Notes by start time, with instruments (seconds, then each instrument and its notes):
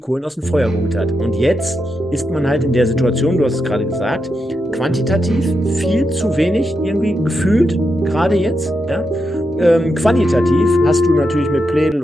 0.42 grand piano F2
0.63 grand piano A3
0.82 grand piano E4
1.01 grand piano G4
1.20 grand piano C5
1.39 grand piano A4
1.59 grand piano E5
1.79 grand piano C5
2.00 grand piano G4
2.19 grand piano E4
2.39 grand piano A3
2.57 grand piano C3
2.77 grand piano A3
2.96 grand piano C3
3.15 grand piano E4
3.35 grand piano G4
3.54 grand piano C5
3.72 grand piano A4
3.92 grand piano E5
4.12 grand piano C5
4.31 grand piano G4
4.49 grand piano E4
4.69 grand piano A3
4.89 grand piano C3
5.08 grand piano F2
5.27 grand piano A#3
5.45 grand piano D#4
5.65 grand piano G4
5.83 grand piano C#5
6.02 grand piano A#4
6.21 grand piano D#5
6.40 grand piano C#5
6.59 grand piano G4
6.78 grand piano D#4
6.99 grand piano A#3
7.18 grand piano D#3
7.38 grand piano F2
7.58 grand piano A#3
7.79 grand piano D#4
8.02 grand piano G4
8.24 grand piano C#5
8.45 grand piano A#4
8.66 grand piano D#5
8.89 grand piano C#5
9.11 grand piano G4
9.34 grand piano D#4
9.58 grand piano A#3
9.82 grand piano D#3
10.02 grand piano F2, clarinet F4
10.23 grand piano C4
10.42 grand piano E4
10.62 grand piano F4
10.81 grand piano A4
11.01 grand piano F4
11.21 grand piano E4, clarinet A4
11.41 grand piano A4
11.62 grand piano F4
11.83 grand piano E4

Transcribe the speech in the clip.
Kohlen aus dem Feuer geholt hat. Und jetzt ist man halt in der Situation, du hast es gerade gesagt, quantitativ viel zu wenig irgendwie gefühlt gerade jetzt. Ja? Ähm, qualitativ hast du natürlich mit Pledel